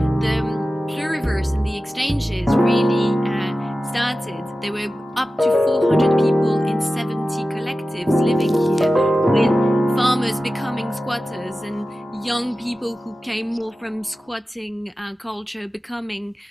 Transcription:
Already playing: C2 D#3 G3 A#3 C4 D#4 G4 G#4
1.24 C#2
2.09 A1
2.47 C#3 G#3
2.53 A#3 C4
2.58 F4
5.39 A#4 D#5
5.53 G#4 C#5
5.82 F4 A#4
5.90 D#3 G3
5.96 A#3 C4
6.02 G4
8.07 D#3 G3 A#3
8.11 C4 F4
8.53 F4 A#4
8.81 A#4 D#5
8.95 G4 C5
9.23 C#3 F4 A#4
9.33 G#3
9.38 A#3
9.44 C4
9.50 F4

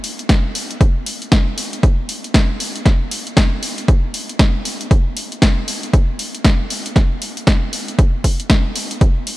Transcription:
0.04 open hi-hat
0.19 closed hi-hat
0.29 kick, snare, closed hi-hat
0.55 open hi-hat
0.71 closed hi-hat
0.81 kick, closed hi-hat
1.06 open hi-hat
1.22 closed hi-hat
1.32 kick, snare, closed hi-hat
1.58 open hi-hat
1.73 closed hi-hat
1.83 kick, closed hi-hat
2.09 open hi-hat
2.24 closed hi-hat
2.34 kick, snare, closed hi-hat
2.60 open hi-hat
2.76 closed hi-hat
2.85 kick, snare, closed hi-hat
3.11 open hi-hat
3.27 closed hi-hat
3.37 kick, snare, closed hi-hat
3.63 open hi-hat
3.78 closed hi-hat
3.88 kick, closed hi-hat
4.14 open hi-hat
4.29 closed hi-hat
4.39 kick, snare, closed hi-hat
4.65 open hi-hat
4.81 closed hi-hat
4.91 kick, closed hi-hat
5.17 open hi-hat
5.32 closed hi-hat
5.42 kick, snare, closed hi-hat
5.68 open hi-hat
5.83 closed hi-hat
5.93 kick, closed hi-hat
6.19 open hi-hat
6.35 closed hi-hat
6.45 kick, snare, closed hi-hat
6.70 open hi-hat
6.86 closed hi-hat
6.96 kick, snare, closed hi-hat
7.22 open hi-hat
7.37 closed hi-hat
7.47 kick, snare, closed hi-hat
7.73 open hi-hat
7.88 closed hi-hat
7.99 kick, closed hi-hat
8.24 kick, open hi-hat
8.40 closed hi-hat
8.50 kick, snare, closed hi-hat
8.76 open hi-hat
8.91 closed hi-hat
9.01 kick, closed hi-hat
9.27 open hi-hat

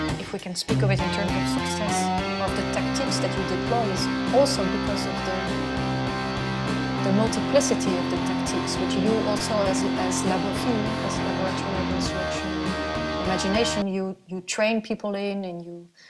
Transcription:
0.09 muted picked electric bass stroke, muted distorted electric guitar stroke, muted overdriven electric guitar stroke, kick, ride
0.39 ride
0.68 C2 C3, snare, ride
0.99 F2 F3, kick, ride
1.28 C2 C3, kick, ride
1.57 F2 F3, ride
1.87 F#2 F#3, snare, ride
2.18 G2 G3, kick, ride
2.46 C2 C3 G3 C4, kick, open hi-hat
2.76 C2 C3 G3 C4, open hi-hat
2.93 snare
3.06 C2 C3 G3 C4, snare, open hi-hat
3.36 C2 C3 G3 C4, kick, open hi-hat
3.66 C2 C3 G3 C4, kick, open hi-hat
3.96 C3 G3 C4, kick, open hi-hat
4.26 C2 C3 G3 C4, snare, open hi-hat
4.55 C2 C3 G3 C4, open hi-hat
4.87 C2 C3 G3 C4, kick, open hi-hat
5.16 C2 C3 G3 C4, open hi-hat
5.46 C2 C3 G3 C4, snare, open hi-hat
5.75 C2 C3 G3 C4, kick, open hi-hat
6.06 C2 C3 G3 C4, kick, open hi-hat
6.36 C3 G3 C4, kick, open hi-hat
6.65 C2 C3 G3 C4, snare, open hi-hat
6.96 C2 C3 G3 C4, open hi-hat
7.25 F1 F2 C3 F3, kick, open hi-hat
7.55 F1 F2 C3 F3, open hi-hat
7.72 snare
7.85 F1 F2 C3 F3, snare, open hi-hat
8.16 F1 F2 C3 F3, kick, open hi-hat
8.45 F1 F2 C3 F3, kick, open hi-hat
8.76 F2 C3 F3, kick, open hi-hat
9.05 F1 F2 C3 F3, snare, open hi-hat
9.35 F1 F2 C3 F3, open hi-hat
9.64 F1 F2 C3 F3, kick, open hi-hat
9.94 F1 F2 C3 F3, open hi-hat
10.25 F1 F2 C3 F3, snare, open hi-hat
10.53 F1 F2 C3 F3, kick, open hi-hat
10.85 F1 F2 C3 F3, kick, open hi-hat
11.15 F2 C3 F3, kick, open hi-hat
11.45 F1 F2 C3 F3, snare
11.74 F1 F2 C3 F3, mid tom
11.91 floor tom
12.04 D#2 D#3 A#3 D#4, kick, open hi-hat
12.34 D#2 D#3 A#3 D#4, open hi-hat
12.64 D#2 D#3 A#3 D#4, snare, open hi-hat
12.94 D#2 D#3 A#3 D#4, kick, open hi-hat
13.23 D#2 D#3 A#3 D#4, kick, open hi-hat
13.53 D#3 A#3 D#4, kick, open hi-hat

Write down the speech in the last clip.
if we can speak of it in terms of success, of the tactics that you deploy is also because of the the multiplicity of the tactics, which you also, as, as Labofii, as Laboratory of Insurrectionary Imagination, you, you train people in and you,